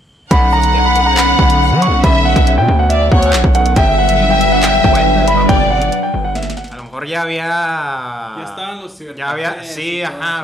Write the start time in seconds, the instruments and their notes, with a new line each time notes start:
0.31 808-style bass B1, analog synth pad D3 B3 C#4, violin section F#5, grand piano B5, kick, closed hi-hat
0.53 grand piano A#5
0.63 closed hi-hat
0.85 grand piano B5
0.96 closed hi-hat
1.06 grand piano A#5
1.17 grand piano B5, clap, closed hi-hat
1.39 808-style bass B1, grand piano B5, kick
1.50 closed hi-hat
1.71 808-style bass F#3
1.82 grand piano C#6, closed hi-hat
1.87 808-style bass B1
2.04 808-style bass B1, violin section E5, grand piano B5, kick, closed hi-hat
2.25 grand piano F#5
2.36 808-style bass B1, kick, closed hi-hat
2.47 closed hi-hat
2.58 808-style bass B2, grand piano G5
2.68 808-style bass D2
2.79 grand piano F#5
2.90 violin section D5, grand piano E5, closed hi-hat
3.12 808-style bass D2, violin section C#5, grand piano F#5, kick
3.22 closed hi-hat
3.33 808-style bass A#1, clap
3.44 808-style bass B1, kick
3.55 grand piano F#5, closed hi-hat
3.66 closed hi-hat
3.76 808-style bass G1, analog synth pad F#3 G3 D4 B4, violin section E5, grand piano G5, kick, closed hi-hat
3.98 grand piano F#5
4.09 closed hi-hat
4.30 grand piano G5
4.41 closed hi-hat
4.52 grand piano F#5
4.63 grand piano G5, clap, closed hi-hat
4.84 808-style bass G1, grand piano G5, kick
4.95 closed hi-hat
5.28 grand piano B5, closed hi-hat
5.49 808-style bass G1, violin section D5, grand piano G5, kick, closed hi-hat
5.70 grand piano F#5
5.82 closed hi-hat
5.92 closed hi-hat
6.03 grand piano G5
6.14 808-style bass G1
6.24 grand piano F#5
6.35 grand piano E5, snare, closed hi-hat
6.43 snare, closed hi-hat
6.50 snare, closed hi-hat
6.57 grand piano F#5, snare
6.64 snare, closed hi-hat
6.72 snare
6.78 grand piano G5, snare
6.86 808-style bass F#1, snare
6.93 snare
7.00 grand piano B5, snare, closed hi-hat
7.05 808-style bass G1, snare
7.11 snare, closed hi-hat